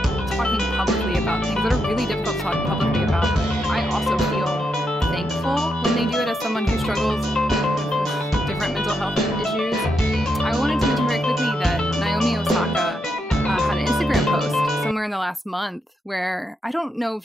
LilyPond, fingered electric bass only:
\new Staff \with { instrumentName = "Fingered electric bass" } { \clef bass \time 6/8 \key d \mixolydian \tempo 4. = 72 c,2 a,,4 | g,,2 d,8 c,8 | d,8 d,4 d4. | e,2 r4 |
d,8 d,4 d4. | g,,2 r4 | d,8 d,4 d4. | e,2 r4 |
d,8 d,4 d4. | }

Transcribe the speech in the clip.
talking publicly about things that are really difficult to talk publicly about. But I also feel thankful when they do it as someone who struggles with different mental health issues. I wanted to mention very quickly that Naomi Osaka uh, had an Instagram post somewhere in the last month where I don't know if